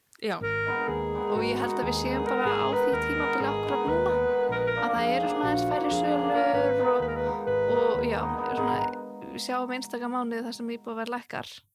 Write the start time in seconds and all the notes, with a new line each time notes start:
0.41 G#1 A#4
0.66 D#3 G#3 B3 D#4
0.88 D#2 G#4
1.13 D#3 G#3 B3 D#4
1.35 G#1 F#4
1.60 D#3 G#3 B3 D#4
1.82 D#2 G#4
2.04 D#3 G#3 B3 D#4
2.24 D#3 G#3 B3 D#4 A#4
2.45 G#1 G#4
2.70 D#3 G#3 B3 D#4 B4
2.92 D#2 A#4
3.18 D#3 G#3 B3 D#4
3.40 G#1 G#4
3.65 D#3 G#3 B3 D#4
3.87 D#2 B4
4.09 D#3 G#3 B3 D#4
4.29 D#3 G#3 B3 D#4
4.49 A#1 A#4
4.55 B4
4.67 A#4
4.75 D3 F3 A#3 D4
4.89 A#4
4.95 F2 G#4
5.22 D3 F3 A#3 D4
5.43 A#1 F#4
5.69 D3 F3 A#3 D4
5.91 F2 G#4
6.12 D3 F3 A#3 D4
6.32 D3 F3 A#3 D4
6.36 A#4
6.53 G#1 B4
6.78 D#3 G#3 B3 D#4
7.00 D#2 B4
7.07 A#4
7.16 B4
7.26 D#3 G#3 B3 D#4
7.46 G#1 B4
7.73 D#3 G#3 B3 D#4
7.94 D#2
8.17 D#3 G#3 B3 D#4
8.37 D#3 G#3 B3 D#4
8.57 G#1 D#3 G#3 B3 D#4 G#4